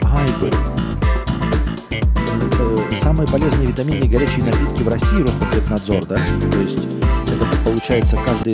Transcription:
0.02 kick, closed hi-hat, shaker
0.15 tine electric piano C3 G3 A3 B3 E4, clean electric guitar E4 G4 A4 C5, closed hi-hat, high conga
0.27 slap bass A1, open hi-hat, high bongo, shaker
0.40 slap bass A2, tine electric piano C3 G3 A3 B3 G4, closed hi-hat, shaker
0.51 clean electric guitar E4 G4 A4 D5, kick, snare, closed hi-hat, high bongo, shaker
0.65 tine electric piano C3 G3 A3 B3 E4, closed hi-hat
0.76 slap bass A1, muted clean electric guitar stroke, open hi-hat, high conga, shaker
0.90 slap bass G1, muted clean electric guitar stroke, closed hi-hat, high bongo, shaker
1.02 clean electric guitar E4 G4 A4 C5, kick, closed hi-hat, shaker
1.15 closed hi-hat, high bongo
1.26 slap bass A1, tine electric piano C3 G3 A3 B3 E4, open hi-hat, low conga, shaker
1.40 slap bass A1, clean electric guitar E4 G4 A4 C5, closed hi-hat, high conga, shaker
1.52 kick, snare, closed hi-hat, high bongo, shaker
1.66 slap bass A1, muted clean electric guitar stroke, closed hi-hat
1.77 open hi-hat, high bongo, shaker
1.91 slap bass A2, closed hi-hat, low conga, shaker
2.02 kick, closed hi-hat, shaker
2.15 slap bass A1, tine electric piano C3 G3 A3 B3 E4, clean electric guitar E4 G4 A4 B4, closed hi-hat, high bongo, high conga
2.27 open hi-hat, shaker
2.40 tine electric piano C3 G3 A3 B3 G4, snare, closed hi-hat, high bongo, shaker
2.52 clean electric guitar E4 G4 A4 C5, kick, snare, closed hi-hat, shaker
2.65 tine electric piano C3 G3 A3 B3 E4, closed hi-hat
2.77 clean electric guitar F4 G4 A4 C5, open hi-hat, high bongo, high conga, shaker
2.91 slap bass G2, closed hi-hat, shaker
3.02 slap bass G1, kick, closed hi-hat, high bongo, shaker
3.16 closed hi-hat
3.26 slap bass G1, tine electric piano D3 G3 A3 C4 F4, open hi-hat, low conga, shaker
3.40 slap bass G1, clean electric guitar F4 G4 A4 C5, closed hi-hat, high bongo, high conga, shaker
3.52 kick, snare, closed hi-hat, shaker
3.66 slap bass G1, muted clean electric guitar stroke, closed hi-hat, high bongo
3.77 open hi-hat, shaker
3.91 slap bass G2, closed hi-hat, high conga, low conga, shaker
4.02 kick, closed hi-hat, high bongo, shaker
4.15 tine electric piano D3 G3 A3 C4 F4, clean electric guitar F4 G4 A4 C5, closed hi-hat, high conga
4.27 slap bass G1, open hi-hat, high bongo, shaker
4.40 slap bass G2, tine electric piano D3 G3 A3 C4 G4, closed hi-hat, shaker
4.52 clean electric guitar F4 G4 A4 C5, kick, snare, closed hi-hat, shaker
4.65 tine electric piano D3 G3 A3 C4 F4, closed hi-hat, high bongo
4.77 slap bass G1, muted clean electric guitar stroke, open hi-hat, high conga, shaker
4.91 slap bass F1, muted clean electric guitar stroke, closed hi-hat, high bongo, shaker
5.01 clean electric guitar F4 G4 A4 D5, kick, closed hi-hat, shaker
5.16 closed hi-hat
5.27 slap bass G1, tine electric piano D3 G3 A3 C4 F4, open hi-hat, high bongo, low conga, shaker
5.41 slap bass G1, clean electric guitar F4 G4 A4 B4, closed hi-hat, high conga, shaker
5.51 kick, snare, closed hi-hat, high bongo, shaker
5.66 slap bass G1, muted clean electric guitar stroke, closed hi-hat
5.77 open hi-hat, shaker
5.91 slap bass G2, closed hi-hat, high bongo, high conga, low conga, shaker
6.02 closed hi-hat, shaker
6.15 slap bass F2, tine electric piano D3 G3 A3 C4 F4, clean electric guitar F4 G4 A4 C5, closed hi-hat, high bongo, high conga
6.27 slap bass G1, tine electric piano D3 G3 A3 C4 F4, open hi-hat, shaker
6.40 tine electric piano D3 G3 A3 C4 F4, snare, closed hi-hat, shaker
6.52 clean electric guitar F4 G4 A4 C5, snare, closed hi-hat, high bongo, shaker
6.65 tine electric piano D3 G3 A3 C4 G4, closed hi-hat
6.76 tine electric piano C3 G3 A3 B3 E4, muted clean electric guitar stroke, open hi-hat, high bongo, high conga, shaker
6.91 muted clean electric guitar stroke, closed hi-hat, shaker
7.02 slap bass A1, clean electric guitar E4 G4 A4 C5, string section A4 E5 G5, kick, closed hi-hat, crash, high bongo, shaker
7.16 closed hi-hat
7.26 slap bass A1, tine electric piano C3 G3 A3 B3 E4, open hi-hat, high bongo, low conga, shaker
7.41 slap bass A1, clean electric guitar E4 G4 A4 C5, closed hi-hat, high conga, shaker
7.52 kick, snare, closed hi-hat, shaker
7.66 slap bass A1, muted clean electric guitar stroke, closed hi-hat, high bongo
7.77 open hi-hat, shaker
7.90 slap bass A2, closed hi-hat, high bongo, high conga, low conga, shaker
8.02 kick, closed hi-hat, shaker
8.15 tine electric piano C3 G3 A3 B3 E4, clean electric guitar E4 G4 A4 C5, closed hi-hat, high conga
8.27 slap bass A1, open hi-hat, high bongo, shaker

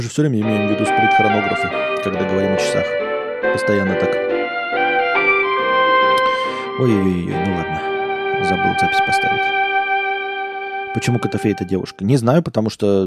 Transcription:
0.40 upright bass C2, steel-string acoustic guitar C3 G3 A#3 D#4 G4, clarinet G4, violin D#5
0.70 steel-string acoustic guitar A#3 D#4 G4
0.84 steel-string acoustic guitar C3 G3 A#3 D#4 G4, violin G5
1.27 upright bass G1, steel-string acoustic guitar C3 G3 A#3 D#4 G4, violin F5
1.72 steel-string acoustic guitar C3 G3 A#3 D#4 G4, violin D#5
2.12 upright bass D2, steel-string acoustic guitar D3 A3 F#4 A4, clarinet B4, violin D5
2.16 steel-string acoustic guitar C4
2.42 steel-string acoustic guitar C4 F#4 A4
2.57 steel-string acoustic guitar D3 A3 C4 F#4 A4
2.99 upright bass A1, steel-string acoustic guitar D3 A3 C4 F#4 A4, clarinet A4
3.29 clarinet B4
3.43 steel-string acoustic guitar D3 A3 C4 F#4 A4, clarinet C5
3.85 upright bass G1, steel-string acoustic guitar D3 F3 B3 D4 G4, clarinet B4, violin D5
4.15 steel-string acoustic guitar B3 D4 G4
4.28 upright bass G1, steel-string acoustic guitar D3 F3 B3 D4 G4, violin F5
4.72 upright bass G#1, steel-string acoustic guitar D3 F3 B3 D4 G4, clarinet B4, violin G5
5.01 violin F5
5.14 upright bass B1, steel-string acoustic guitar D3 F3 B3 D4 G4, clarinet G4, violin D6
5.45 violin C6
5.57 upright bass C2, steel-string acoustic guitar C3 G3 A#3 D#4 G4, clarinet C5
5.87 steel-string acoustic guitar A#3 D#4 G4
6.01 steel-string acoustic guitar C3 G3 A#3 D#4 G4
6.44 upright bass G1, steel-string acoustic guitar C3 G3 A#3 D#4 G4, clarinet G4
6.88 steel-string acoustic guitar C3 G3 A#3 D#4 G4
7.30 upright bass C2, steel-string acoustic guitar C3 G3 A#3 D#4 G4, clarinet G4, violin G5

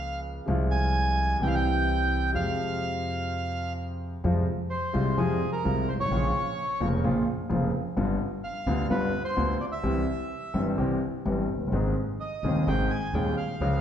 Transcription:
Already playing: grand piano C#2 C#3 F3 A#3 F4, upright bass C#2, bandoneon F5
0.46 upright bass C2, grand piano C2 C3 F3 G#3
0.50 grand piano F4
0.71 bandoneon G#5
1.40 upright bass C2, grand piano C2 C3 E3 G3 E4, bandoneon G5
1.47 bandoneon F5
1.55 bandoneon G5
2.33 upright bass F2, grand piano F2 C3 F3 G#3, bandoneon F5
2.37 grand piano F4
4.24 grand piano F2 C3 F3 G3 G#3 F4, upright bass F2
4.70 bandoneon C5
4.93 grand piano C2 C3 G3 G#3 F4, upright bass C2
5.18 upright bass F2, grand piano F2 C3 F3 G3 G#3 F4, bandoneon G#4
5.53 bandoneon A#4
5.64 grand piano C2 C3 G3 G#3 F4, upright bass C2
5.89 bandoneon C5
5.93 upright bass G1, grand piano G1
5.99 upright bass G#1, grand piano G#1, bandoneon C#5
6.05 upright bass A1, grand piano A1
6.11 upright bass A#1, grand piano A#1 A#2 C#3 F3 A#3 F4
6.80 upright bass F1, grand piano F1 F2 C#3 F3 A#3 F4
7.04 upright bass A#1, grand piano A#1 A#2 C#3 F3 A#3 F4
7.49 grand piano F1 F2 C#3 F3 A#3 F4, upright bass F1
7.96 grand piano G1 G2 D3 G3 B3 F4, upright bass G1
8.44 bandoneon F5
8.66 upright bass D2, grand piano D2 D3 G3 B3 F4
8.90 upright bass G1, grand piano G1 G2 D3 G3 B3 F4, bandoneon B4
9.25 bandoneon C5
9.37 grand piano D2 D3 G3 B3 F4, upright bass D2
9.60 bandoneon D5
9.72 bandoneon E5
9.83 grand piano C2 C3 E3 G3 C4 G4, upright bass C2
10.54 upright bass G1, grand piano G1 G2 E3 G3 C4 G4
10.77 grand piano C2 C3 E3 G3 C4 G4, upright bass C2
11.25 upright bass G1, grand piano G1 G2 E3 G3 C4 G4
11.55 upright bass F1, grand piano F1
11.61 upright bass F#1, grand piano F#1
11.66 upright bass G1, grand piano G1
11.72 upright bass G#1, grand piano G#1 G#2 D#3 G#3 C4 G#4
12.20 bandoneon D#5
12.43 grand piano D#1 D#2 D#3 G#3 C4 G#4, upright bass D#2
12.67 upright bass G#1, grand piano G#1 G#2 D#3 G#3 C4 G#4, bandoneon G5
12.90 bandoneon G#5
13.13 grand piano D#1 D#2 D#3 G#3 C4 G#4, upright bass D#2, bandoneon G5
13.37 bandoneon F5
13.60 upright bass C#2, grand piano C#2 C#3 F3 G#3 C#4 G#4

